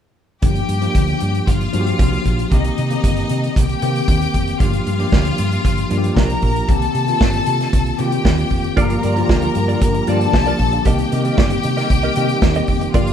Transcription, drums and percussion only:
0.42 kick, closed hi-hat
0.55 closed hi-hat
0.69 closed hi-hat
0.82 closed hi-hat
0.95 kick, closed hi-hat
1.08 closed hi-hat
1.20 closed hi-hat
1.35 closed hi-hat
1.47 kick, closed hi-hat
1.61 closed hi-hat
1.73 closed hi-hat
1.87 closed hi-hat
1.99 kick, closed hi-hat
2.13 closed hi-hat
2.25 kick, closed hi-hat
2.39 closed hi-hat
2.52 kick, closed hi-hat
2.65 closed hi-hat
2.78 closed hi-hat
2.91 closed hi-hat
3.04 kick, closed hi-hat
3.17 closed hi-hat
3.29 closed hi-hat
3.44 closed hi-hat
3.56 kick, closed hi-hat
3.69 closed hi-hat
3.82 closed hi-hat
3.96 closed hi-hat
4.08 kick, closed hi-hat
4.21 closed hi-hat
4.34 kick, closed hi-hat
4.48 closed hi-hat
4.60 kick, closed hi-hat
4.73 closed hi-hat
4.87 closed hi-hat
5.00 closed hi-hat
5.12 kick, snare
5.25 closed hi-hat
5.38 closed hi-hat
5.52 closed hi-hat
5.65 kick, closed hi-hat
5.78 closed hi-hat
5.91 closed hi-hat
6.04 closed hi-hat
6.17 kick, snare
6.30 closed hi-hat
6.42 kick, open hi-hat
6.56 closed hi-hat
6.69 kick, closed hi-hat
6.82 closed hi-hat
6.95 closed hi-hat
7.08 closed hi-hat
7.21 kick, snare
7.34 closed hi-hat
7.46 closed hi-hat
7.61 snare, closed hi-hat
7.73 kick, closed hi-hat
7.86 closed hi-hat
7.99 closed hi-hat
8.12 closed hi-hat
8.25 kick, snare
8.38 closed hi-hat
8.50 kick, open hi-hat
8.64 closed hi-hat
8.77 kick, closed hi-hat
8.90 closed hi-hat
9.03 closed hi-hat
9.17 closed hi-hat
9.29 kick, snare
9.42 closed hi-hat
9.55 closed hi-hat
9.69 closed hi-hat
9.82 kick, closed hi-hat
9.94 closed hi-hat
10.07 closed hi-hat
10.21 closed hi-hat
10.33 kick, snare
10.47 closed hi-hat
10.59 kick, open hi-hat
10.73 closed hi-hat
10.85 kick, closed hi-hat
10.98 closed hi-hat
11.12 closed hi-hat
11.25 closed hi-hat
11.38 kick, snare
11.50 closed hi-hat
11.63 closed hi-hat
11.78 snare, closed hi-hat
11.90 kick, closed hi-hat
12.03 closed hi-hat
12.16 closed hi-hat
12.29 closed hi-hat
12.42 kick, snare
12.55 closed hi-hat
12.67 kick, open hi-hat
12.81 closed hi-hat
12.94 kick, closed hi-hat
13.07 closed hi-hat

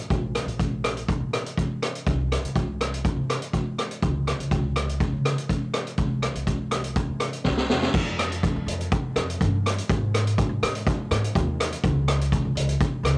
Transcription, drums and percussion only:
0.10 kick, closed hi-hat
0.35 cross-stick, closed hi-hat
0.48 closed hi-hat
0.59 kick, closed hi-hat
0.84 cross-stick, closed hi-hat
0.97 closed hi-hat
1.08 kick, closed hi-hat
1.33 cross-stick, closed hi-hat
1.46 closed hi-hat
1.58 kick, closed hi-hat
1.83 cross-stick, closed hi-hat
1.95 closed hi-hat
2.07 kick, closed hi-hat
2.32 cross-stick, closed hi-hat
2.45 closed hi-hat
2.56 kick, closed hi-hat
2.81 cross-stick, closed hi-hat
2.94 closed hi-hat
3.05 kick, closed hi-hat
3.30 cross-stick, closed hi-hat
3.42 closed hi-hat
3.53 kick, closed hi-hat
3.79 cross-stick, closed hi-hat
3.91 closed hi-hat
4.03 kick, closed hi-hat
4.27 cross-stick, closed hi-hat
4.40 closed hi-hat
4.51 kick, closed hi-hat
4.76 cross-stick, closed hi-hat
4.89 closed hi-hat
5.00 kick, closed hi-hat
5.25 cross-stick, closed hi-hat
5.38 closed hi-hat
5.49 kick, closed hi-hat
5.74 cross-stick, closed hi-hat
5.87 closed hi-hat
5.98 kick, closed hi-hat
6.22 cross-stick, closed hi-hat
6.35 closed hi-hat
6.47 kick, closed hi-hat
6.71 cross-stick, closed hi-hat
6.84 closed hi-hat
6.96 kick, closed hi-hat
7.20 cross-stick, closed hi-hat
7.33 closed hi-hat
7.44 kick, snare
7.57 snare
7.70 snare
7.83 snare
7.94 kick, crash
8.19 cross-stick, closed hi-hat
8.32 closed hi-hat
8.43 kick, closed hi-hat
8.68 closed hi-hat
8.81 closed hi-hat
8.92 kick, closed hi-hat
9.16 cross-stick, closed hi-hat
9.30 closed hi-hat
9.41 kick, closed hi-hat
9.66 cross-stick, closed hi-hat
9.78 closed hi-hat
9.89 kick, closed hi-hat
10.14 cross-stick, closed hi-hat
10.27 closed hi-hat
10.38 kick, closed hi-hat
10.63 cross-stick, closed hi-hat
10.75 closed hi-hat
10.87 kick, closed hi-hat
11.11 cross-stick, closed hi-hat
11.24 closed hi-hat
11.35 kick, closed hi-hat
11.60 cross-stick, closed hi-hat
11.72 closed hi-hat
11.84 kick, closed hi-hat
12.08 cross-stick, closed hi-hat
12.21 closed hi-hat
12.32 kick, closed hi-hat
12.57 closed hi-hat
12.69 closed hi-hat
12.81 kick, closed hi-hat
13.05 cross-stick, closed hi-hat

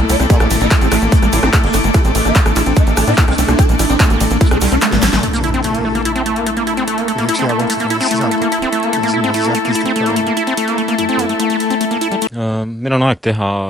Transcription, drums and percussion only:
0.09 open hi-hat, ride, shaker
0.20 cross-stick, closed hi-hat, shaker
0.30 kick, closed hi-hat, ride, shaker
0.40 cross-stick, closed hi-hat, shaker
0.51 open hi-hat, ride, shaker
0.61 closed hi-hat, shaker
0.71 kick, cross-stick, clap, closed hi-hat, ride, shaker
0.81 closed hi-hat, shaker
0.92 cross-stick, clap, open hi-hat, ride, shaker
1.02 closed hi-hat, shaker
1.12 kick, closed hi-hat, ride, shaker
1.22 cross-stick, closed hi-hat, shaker
1.33 open hi-hat, ride, shaker
1.43 cross-stick, closed hi-hat, shaker
1.53 kick, clap, closed hi-hat, ride, shaker
1.64 closed hi-hat
1.74 cross-stick, open hi-hat, ride, shaker
1.84 closed hi-hat, shaker
1.94 kick, cross-stick, closed hi-hat, ride, shaker
2.04 closed hi-hat, shaker
2.15 open hi-hat, ride, shaker
2.25 cross-stick, closed hi-hat, shaker
2.35 kick, clap, closed hi-hat, ride, shaker
2.46 cross-stick, closed hi-hat, shaker
2.56 clap, open hi-hat, ride, shaker
2.66 closed hi-hat, shaker
2.76 kick, cross-stick, closed hi-hat, ride, shaker
2.87 closed hi-hat, shaker
2.97 cross-stick, open hi-hat, ride, shaker
3.07 closed hi-hat, shaker
3.17 kick, clap, closed hi-hat, ride, shaker
3.28 cross-stick, closed hi-hat
3.38 open hi-hat, ride, shaker
3.48 cross-stick, closed hi-hat, shaker
3.59 kick, closed hi-hat, ride, shaker
3.69 closed hi-hat, shaker
3.79 cross-stick, open hi-hat, ride, shaker
3.90 closed hi-hat, shaker
4.00 kick, cross-stick, clap, closed hi-hat, ride, shaker
4.10 closed hi-hat, shaker
4.20 open hi-hat, ride, shaker
4.30 closed hi-hat, shaker
4.41 kick, closed hi-hat, ride, shaker
4.51 cross-stick, closed hi-hat, shaker
4.61 open hi-hat, ride, shaker
4.71 closed hi-hat, shaker
4.81 cross-stick, clap, closed hi-hat, ride, shaker
4.92 snare, closed hi-hat, shaker
5.02 snare, open hi-hat, ride, shaker
5.13 snare, closed hi-hat, shaker
5.23 closed hi-hat
5.33 closed hi-hat
5.44 closed hi-hat
5.54 closed hi-hat
5.64 closed hi-hat
5.75 closed hi-hat
5.95 closed hi-hat
6.05 closed hi-hat
6.16 closed hi-hat
6.26 closed hi-hat
6.36 closed hi-hat
6.46 closed hi-hat
6.57 closed hi-hat
6.67 closed hi-hat
6.77 closed hi-hat
6.88 closed hi-hat
6.98 closed hi-hat
7.08 closed hi-hat
7.18 closed hi-hat
7.29 closed hi-hat
7.39 closed hi-hat
7.49 closed hi-hat
7.59 closed hi-hat
7.70 closed hi-hat
7.80 closed hi-hat
7.90 closed hi-hat
8.01 closed hi-hat
8.11 closed hi-hat
8.21 closed hi-hat
8.31 closed hi-hat
8.42 closed hi-hat
8.52 closed hi-hat
8.62 closed hi-hat
8.72 closed hi-hat
8.83 closed hi-hat
8.93 closed hi-hat
9.03 closed hi-hat
9.24 closed hi-hat
9.34 closed hi-hat
9.44 closed hi-hat
9.55 closed hi-hat
9.65 closed hi-hat
9.75 closed hi-hat
9.86 closed hi-hat
9.96 closed hi-hat
10.06 closed hi-hat
10.16 closed hi-hat
10.27 closed hi-hat
10.37 closed hi-hat
10.47 closed hi-hat
10.57 closed hi-hat
10.68 closed hi-hat
10.78 closed hi-hat
10.88 closed hi-hat
10.98 closed hi-hat
11.09 closed hi-hat
11.19 closed hi-hat
11.29 closed hi-hat
11.40 closed hi-hat
11.50 closed hi-hat
11.60 closed hi-hat
11.70 closed hi-hat
11.81 closed hi-hat
11.91 closed hi-hat
12.01 closed hi-hat
12.12 closed hi-hat
12.22 closed hi-hat

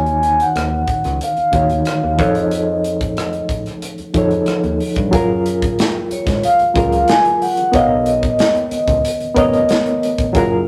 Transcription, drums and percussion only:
0.06 closed hi-hat
0.23 closed hi-hat
0.40 closed hi-hat
0.56 cross-stick, closed hi-hat
0.88 kick, closed hi-hat
1.04 cross-stick, closed hi-hat
1.21 closed hi-hat
1.37 closed hi-hat
1.53 kick, closed hi-hat
1.70 closed hi-hat
1.85 cross-stick, closed hi-hat
2.19 kick, closed hi-hat
2.35 closed hi-hat
2.51 closed hi-hat
2.84 closed hi-hat
3.01 kick, closed hi-hat
3.17 cross-stick, closed hi-hat
3.33 closed hi-hat
3.49 kick, closed hi-hat
3.66 cross-stick, closed hi-hat
3.82 closed hi-hat
3.98 closed hi-hat
4.14 kick, closed hi-hat
4.31 closed hi-hat
4.46 cross-stick, closed hi-hat
4.64 closed hi-hat
4.80 open hi-hat
4.96 kick, closed hi-hat
5.13 kick, closed hi-hat
5.46 closed hi-hat
5.62 kick, closed hi-hat
5.79 snare, closed hi-hat
6.11 closed hi-hat
6.27 kick, snare, closed hi-hat
6.43 closed hi-hat
6.59 closed hi-hat
6.76 kick, closed hi-hat
6.92 closed hi-hat
7.08 snare, closed hi-hat
7.25 closed hi-hat
7.42 open hi-hat
7.57 closed hi-hat
7.73 kick, closed hi-hat
8.06 closed hi-hat
8.23 kick, closed hi-hat
8.39 snare, closed hi-hat
8.55 closed hi-hat
8.71 closed hi-hat
8.88 kick, closed hi-hat
9.05 closed hi-hat
9.20 closed hi-hat
9.36 kick, closed hi-hat
9.53 closed hi-hat
9.69 snare, closed hi-hat
9.86 closed hi-hat
10.03 closed hi-hat
10.18 kick, closed hi-hat
10.35 kick, closed hi-hat

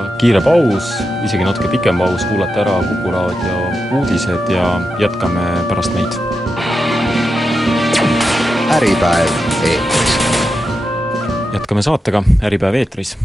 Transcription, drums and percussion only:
0.24 snare
0.39 concert bass drum, snare
0.70 snare
1.00 concert bass drum, snare
1.45 snare
1.60 concert bass drum, snare
1.91 snare
2.05 snare
2.21 concert bass drum, snare
2.66 snare
2.81 concert bass drum, snare
3.12 snare
3.27 snare
3.42 concert bass drum, snare
3.73 snare
4.03 concert bass drum, snare
4.33 snare
4.48 snare
4.64 concert bass drum, snare
4.79 snare
5.09 snare
5.24 concert bass drum, snare
5.55 snare
5.85 concert bass drum, snare
6.16 snare
6.31 snare
6.46 concert bass drum, snare
6.76 snare
6.91 snare
7.06 concert bass drum, snare
7.36 snare
7.51 snare
7.67 concert bass drum, snare
7.97 snare
8.11 snare
8.27 concert bass drum, snare
8.57 snare
8.87 concert bass drum, snare
9.18 snare
9.33 snare
9.48 concert bass drum, snare
9.63 snare
9.93 snare
10.08 concert bass drum, snare
10.38 snare
10.68 concert bass drum, snare
11.14 snare
11.29 concert bass drum, snare
11.60 snare

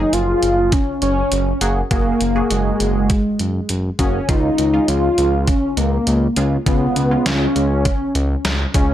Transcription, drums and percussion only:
0.13 closed hi-hat
0.43 closed hi-hat
0.72 kick, closed hi-hat
1.02 closed hi-hat
1.32 closed hi-hat
1.61 closed hi-hat
1.91 kick, closed hi-hat
2.21 closed hi-hat
2.50 closed hi-hat
2.80 closed hi-hat
3.10 kick, closed hi-hat
3.39 closed hi-hat
3.69 closed hi-hat
3.99 kick, closed hi-hat
4.29 kick, closed hi-hat
4.58 closed hi-hat
4.88 closed hi-hat
5.18 closed hi-hat
5.47 kick, closed hi-hat
5.77 closed hi-hat
6.07 closed hi-hat
6.36 closed hi-hat
6.66 kick, closed hi-hat
6.96 closed hi-hat
7.26 snare, closed hi-hat
7.56 closed hi-hat
7.85 kick, closed hi-hat
8.15 closed hi-hat
8.45 snare, closed hi-hat
8.74 kick, closed hi-hat

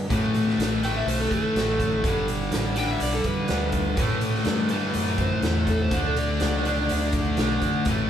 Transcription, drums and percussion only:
0.10 kick, closed hi-hat
0.34 closed hi-hat
0.49 snare
0.60 snare, closed hi-hat
0.83 closed hi-hat
1.08 closed hi-hat
1.31 kick, closed hi-hat
1.56 snare, closed hi-hat
1.80 kick, closed hi-hat
2.04 kick, closed hi-hat
2.28 closed hi-hat
2.52 snare, closed hi-hat
2.76 closed hi-hat
3.00 closed hi-hat
3.24 kick, closed hi-hat
3.48 snare, closed hi-hat
3.72 kick, closed hi-hat
3.97 kick, closed hi-hat
4.21 closed hi-hat
4.34 snare
4.45 snare, closed hi-hat
4.69 closed hi-hat
4.94 closed hi-hat
5.18 kick, closed hi-hat
5.42 snare, closed hi-hat
5.67 kick, closed hi-hat
5.91 kick, closed hi-hat
6.17 closed hi-hat
6.40 snare, closed hi-hat
6.65 closed hi-hat
6.89 closed hi-hat
7.12 kick, closed hi-hat
7.37 snare, closed hi-hat
7.62 kick, closed hi-hat
7.85 kick, closed hi-hat

